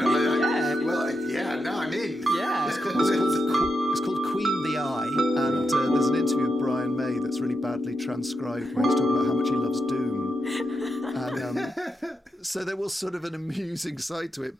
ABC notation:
X:1
M:4/4
L:1/16
Q:1/4=82
K:Bm
V:1 name="Synth bell"
d'2 f'4 z6 d'4 | e'3 d'4- d' e'4 e'3 d'- | d'6- d' z8 z | d'16 |]
V:2 name="Tine electric piano"
[B,DEFGA]16 | [B,DEGA]12 [B,DEGB]4 | [B,CDFA]16 | [B,CDFA]16 |]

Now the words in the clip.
I mean, I- Yeah. well, yeah. Now I'm in. yeah. it's called Qu- it's called Queen the Eye, and uh, there's an interview with Brian May that's really badly transcribed where he's talking about how much he loves Doom, and um, so there was sort of an amusing side to it.